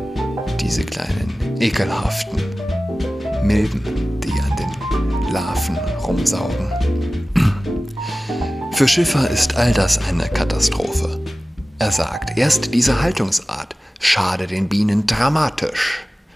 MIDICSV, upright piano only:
0, 0, Header, 1, 2, 480
1, 0, Start_track
1, 0, Key_signature, -2, "minor"
1, 0, Tempo, 317628
1, 239, Time_signature, 4, 2, 24, 8
1, 21784, End_track
2, 0, Start_track
2, 0, Title_t, "Upright piano"
2, 0, Program_c, 0, 0
2, 0, Note_on_c, 0, 59, 70
2, 0, Note_on_c, 0, 62, 60
2, 0, Note_on_c, 0, 65, 64
2, 0, Note_on_c, 0, 67, 86
2, 0, Note_on_c, 0, 71, 80
2, 0, Note_on_c, 0, 74, 83
2, 0, Note_on_c, 0, 79, 91
2, 204, Note_off_c, 0, 59, 0
2, 204, Note_off_c, 0, 79, 0
2, 207, Note_off_c, 0, 74, 0
2, 209, Note_off_c, 0, 71, 0
2, 211, Note_off_c, 0, 62, 0
2, 211, Note_off_c, 0, 65, 0
2, 217, Note_off_c, 0, 67, 0
2, 242, Note_on_c, 0, 62, 48
2, 248, Note_on_c, 0, 58, 61
2, 252, Note_on_c, 0, 67, 65
2, 262, Note_on_c, 0, 63, 47
2, 280, Note_on_c, 0, 81, 99
2, 287, Note_on_c, 0, 69, 73
2, 508, Note_off_c, 0, 62, 0
2, 511, Note_off_c, 0, 58, 0
2, 513, Note_off_c, 0, 67, 0
2, 518, Note_off_c, 0, 63, 0
2, 549, Note_off_c, 0, 81, 0
2, 552, Note_off_c, 0, 69, 0
2, 562, Note_on_c, 0, 79, 83
2, 564, Note_on_c, 0, 72, 69
2, 566, Note_on_c, 0, 75, 61
2, 570, Note_on_c, 0, 67, 78
2, 996, Note_off_c, 0, 79, 0
2, 997, Note_off_c, 0, 72, 0
2, 998, Note_off_c, 0, 75, 0
2, 1000, Note_off_c, 0, 67, 0
2, 1021, Note_on_c, 0, 58, 59
2, 1025, Note_on_c, 0, 63, 55
2, 1028, Note_on_c, 0, 67, 68
2, 1032, Note_on_c, 0, 62, 56
2, 1182, Note_off_c, 0, 58, 0
2, 1184, Note_off_c, 0, 63, 0
2, 1185, Note_off_c, 0, 67, 0
2, 1187, Note_off_c, 0, 62, 0
2, 2130, Note_on_c, 0, 58, 60
2, 2147, Note_on_c, 0, 64, 59
2, 2149, Note_on_c, 0, 62, 48
2, 2153, Note_on_c, 0, 67, 62
2, 2411, Note_off_c, 0, 58, 0
2, 2420, Note_off_c, 0, 64, 0
2, 2421, Note_off_c, 0, 62, 0
2, 2423, Note_off_c, 0, 67, 0
2, 2645, Note_on_c, 0, 67, 65
2, 2649, Note_on_c, 0, 58, 59
2, 2649, Note_on_c, 0, 62, 53
2, 2655, Note_on_c, 0, 64, 51
2, 2908, Note_off_c, 0, 67, 0
2, 2910, Note_off_c, 0, 62, 0
2, 2911, Note_off_c, 0, 58, 0
2, 2913, Note_off_c, 0, 64, 0
2, 3137, Note_on_c, 0, 76, 97
2, 3416, Note_off_c, 0, 76, 0
2, 3425, Note_on_c, 0, 67, 64
2, 3595, Note_off_c, 0, 67, 0
2, 3604, Note_on_c, 0, 70, 65
2, 3888, Note_off_c, 0, 70, 0
2, 3918, Note_on_c, 0, 74, 90
2, 4081, Note_off_c, 0, 74, 0
2, 4095, Note_on_c, 0, 76, 108
2, 4360, Note_on_c, 0, 67, 66
2, 4361, Note_on_c, 0, 57, 61
2, 4365, Note_on_c, 0, 64, 50
2, 4374, Note_off_c, 0, 76, 0
2, 4374, Note_on_c, 0, 60, 54
2, 4590, Note_on_c, 0, 72, 79
2, 4861, Note_off_c, 0, 72, 0
2, 4905, Note_on_c, 0, 76, 117
2, 4991, Note_off_c, 0, 57, 0
2, 4991, Note_off_c, 0, 67, 0
2, 4993, Note_off_c, 0, 64, 0
2, 4998, Note_off_c, 0, 60, 0
2, 5055, Note_off_c, 0, 76, 0
2, 5072, Note_on_c, 0, 74, 85
2, 5342, Note_off_c, 0, 74, 0
2, 5362, Note_on_c, 0, 69, 94
2, 5462, Note_off_c, 0, 69, 0
2, 5827, Note_on_c, 0, 62, 56
2, 5828, Note_on_c, 0, 57, 65
2, 5834, Note_on_c, 0, 60, 62
2, 5840, Note_on_c, 0, 66, 73
2, 6444, Note_off_c, 0, 57, 0
2, 6444, Note_off_c, 0, 62, 0
2, 6447, Note_off_c, 0, 60, 0
2, 6450, Note_off_c, 0, 66, 0
2, 6512, Note_on_c, 0, 82, 83
2, 6781, Note_off_c, 0, 82, 0
2, 6807, Note_on_c, 0, 80, 108
2, 6898, Note_off_c, 0, 80, 0
2, 6921, Note_on_c, 0, 80, 59
2, 6956, Note_off_c, 0, 80, 0
2, 6989, Note_on_c, 0, 81, 86
2, 7259, Note_off_c, 0, 81, 0
2, 7265, Note_on_c, 0, 84, 89
2, 7433, Note_off_c, 0, 84, 0
2, 7444, Note_on_c, 0, 60, 62
2, 7447, Note_on_c, 0, 57, 73
2, 7454, Note_on_c, 0, 62, 64
2, 7455, Note_on_c, 0, 66, 70
2, 7464, Note_on_c, 0, 86, 93
2, 7737, Note_off_c, 0, 86, 0
2, 7750, Note_on_c, 0, 82, 84
2, 7914, Note_off_c, 0, 57, 0
2, 7916, Note_off_c, 0, 82, 0
2, 7917, Note_off_c, 0, 60, 0
2, 7922, Note_off_c, 0, 62, 0
2, 7922, Note_off_c, 0, 66, 0
2, 7936, Note_on_c, 0, 58, 51
2, 7936, Note_on_c, 0, 81, 85
2, 7937, Note_on_c, 0, 57, 57
2, 7940, Note_on_c, 0, 65, 57
2, 7951, Note_on_c, 0, 60, 47
2, 8078, Note_off_c, 0, 81, 0
2, 8079, Note_on_c, 0, 82, 85
2, 8230, Note_off_c, 0, 82, 0
2, 8270, Note_on_c, 0, 81, 89
2, 8405, Note_off_c, 0, 81, 0
2, 8412, Note_on_c, 0, 79, 80
2, 8641, Note_off_c, 0, 57, 0
2, 8641, Note_off_c, 0, 58, 0
2, 8643, Note_off_c, 0, 65, 0
2, 8648, Note_off_c, 0, 60, 0
2, 8690, Note_off_c, 0, 79, 0
2, 8708, Note_on_c, 0, 75, 101
2, 8874, Note_off_c, 0, 75, 0
2, 8908, Note_on_c, 0, 74, 89
2, 9178, Note_off_c, 0, 74, 0
2, 9182, Note_on_c, 0, 57, 68
2, 9185, Note_on_c, 0, 60, 71
2, 9197, Note_on_c, 0, 62, 78
2, 9198, Note_on_c, 0, 58, 70
2, 9200, Note_on_c, 0, 65, 68
2, 9360, Note_off_c, 0, 65, 0
2, 9400, Note_on_c, 0, 69, 60
2, 9664, Note_off_c, 0, 69, 0
2, 9676, Note_on_c, 0, 74, 92
2, 9799, Note_off_c, 0, 57, 0
2, 9801, Note_off_c, 0, 60, 0
2, 9807, Note_off_c, 0, 62, 0
2, 9808, Note_off_c, 0, 58, 0
2, 9838, Note_off_c, 0, 74, 0
2, 9879, Note_on_c, 0, 72, 75
2, 10140, Note_on_c, 0, 77, 108
2, 10144, Note_off_c, 0, 72, 0
2, 10245, Note_off_c, 0, 77, 0
2, 10324, Note_on_c, 0, 57, 72
2, 10328, Note_on_c, 0, 62, 61
2, 10330, Note_on_c, 0, 59, 69
2, 10333, Note_on_c, 0, 65, 78
2, 10796, Note_off_c, 0, 57, 0
2, 10798, Note_off_c, 0, 62, 0
2, 10799, Note_off_c, 0, 59, 0
2, 10800, Note_off_c, 0, 65, 0
2, 11570, Note_on_c, 0, 57, 78
2, 11573, Note_on_c, 0, 60, 67
2, 11576, Note_on_c, 0, 63, 73
2, 11591, Note_on_c, 0, 65, 81
2, 11731, Note_off_c, 0, 57, 0
2, 11733, Note_off_c, 0, 60, 0
2, 11734, Note_off_c, 0, 63, 0
2, 11742, Note_off_c, 0, 65, 0
2, 12042, Note_on_c, 0, 82, 88
2, 12220, Note_off_c, 0, 82, 0
2, 12258, Note_on_c, 0, 81, 84
2, 12521, Note_on_c, 0, 60, 56
2, 12525, Note_on_c, 0, 57, 64
2, 12526, Note_on_c, 0, 63, 58
2, 12529, Note_on_c, 0, 78, 81
2, 12530, Note_on_c, 0, 67, 69
2, 12533, Note_off_c, 0, 81, 0
2, 12704, Note_off_c, 0, 78, 0
2, 12713, Note_on_c, 0, 79, 79
2, 13000, Note_off_c, 0, 79, 0
2, 13012, Note_on_c, 0, 81, 93
2, 13149, Note_off_c, 0, 60, 0
2, 13151, Note_off_c, 0, 57, 0
2, 13151, Note_off_c, 0, 63, 0
2, 13153, Note_off_c, 0, 67, 0
2, 13186, Note_off_c, 0, 81, 0
2, 13198, Note_on_c, 0, 79, 69
2, 13348, Note_off_c, 0, 79, 0
2, 13396, Note_on_c, 0, 77, 68
2, 13528, Note_off_c, 0, 77, 0
2, 13549, Note_on_c, 0, 75, 71
2, 13679, Note_on_c, 0, 60, 46
2, 13682, Note_on_c, 0, 57, 47
2, 13683, Note_on_c, 0, 63, 44
2, 13684, Note_off_c, 0, 75, 0
2, 13689, Note_on_c, 0, 66, 51
2, 13708, Note_on_c, 0, 74, 74
2, 13978, Note_off_c, 0, 74, 0
2, 13982, Note_on_c, 0, 75, 87
2, 14151, Note_off_c, 0, 75, 0
2, 14163, Note_on_c, 0, 78, 72
2, 14445, Note_off_c, 0, 78, 0
2, 14447, Note_on_c, 0, 74, 86
2, 14623, Note_off_c, 0, 74, 0
2, 14652, Note_on_c, 0, 75, 82
2, 15006, Note_off_c, 0, 60, 0
2, 15007, Note_off_c, 0, 57, 0
2, 15008, Note_off_c, 0, 63, 0
2, 15010, Note_off_c, 0, 66, 0
2, 15366, Note_off_c, 0, 75, 0
2, 15421, Note_on_c, 0, 74, 74
2, 15591, Note_off_c, 0, 74, 0
2, 15596, Note_on_c, 0, 72, 74
2, 15610, Note_on_c, 0, 59, 46
2, 15614, Note_on_c, 0, 56, 47
2, 15617, Note_on_c, 0, 62, 48
2, 15618, Note_on_c, 0, 66, 56
2, 15869, Note_off_c, 0, 59, 0
2, 15870, Note_off_c, 0, 56, 0
2, 15872, Note_off_c, 0, 62, 0
2, 15873, Note_off_c, 0, 66, 0
2, 15880, Note_on_c, 0, 70, 80
2, 15882, Note_off_c, 0, 72, 0
2, 15886, Note_on_c, 0, 57, 48
2, 15896, Note_on_c, 0, 60, 43
2, 15896, Note_on_c, 0, 67, 54
2, 15900, Note_on_c, 0, 63, 48
2, 16060, Note_off_c, 0, 70, 0
2, 16107, Note_on_c, 0, 69, 71
2, 16378, Note_off_c, 0, 69, 0
2, 16394, Note_off_c, 0, 67, 0
2, 16417, Note_on_c, 0, 67, 76
2, 16921, Note_off_c, 0, 57, 0
2, 16926, Note_off_c, 0, 60, 0
2, 16927, Note_off_c, 0, 63, 0
2, 17010, Note_off_c, 0, 67, 0
2, 17855, Note_on_c, 0, 79, 88
2, 18009, Note_off_c, 0, 79, 0
2, 18041, Note_on_c, 0, 81, 84
2, 18307, Note_off_c, 0, 81, 0
2, 18348, Note_on_c, 0, 79, 82
2, 18496, Note_off_c, 0, 79, 0
2, 18528, Note_on_c, 0, 78, 67
2, 18790, Note_off_c, 0, 78, 0
2, 18833, Note_on_c, 0, 72, 94
2, 18923, Note_off_c, 0, 72, 0
2, 18964, Note_on_c, 0, 63, 53
2, 18967, Note_on_c, 0, 66, 56
2, 18969, Note_on_c, 0, 60, 44
2, 18974, Note_on_c, 0, 57, 53
2, 19435, Note_off_c, 0, 60, 0
2, 19438, Note_off_c, 0, 63, 0
2, 19440, Note_off_c, 0, 66, 0
2, 19443, Note_off_c, 0, 57, 0
2, 19454, Note_on_c, 0, 58, 51
2, 19456, Note_on_c, 0, 65, 52
2, 19458, Note_on_c, 0, 60, 53
2, 19468, Note_on_c, 0, 69, 64
2, 19477, Note_on_c, 0, 70, 67
2, 19712, Note_off_c, 0, 58, 0
2, 19713, Note_off_c, 0, 65, 0
2, 19714, Note_off_c, 0, 60, 0
2, 19719, Note_off_c, 0, 69, 0
2, 19734, Note_off_c, 0, 70, 0
2, 21784, End_track
0, 0, End_of_file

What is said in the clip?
diese kleinen ekelhaften Milben, die an den Larven rumsaugen. Für Schiffer ist all das eine Katastrophe. Er sagt, erst diese Haltungsart schade den Bienen dramatisch.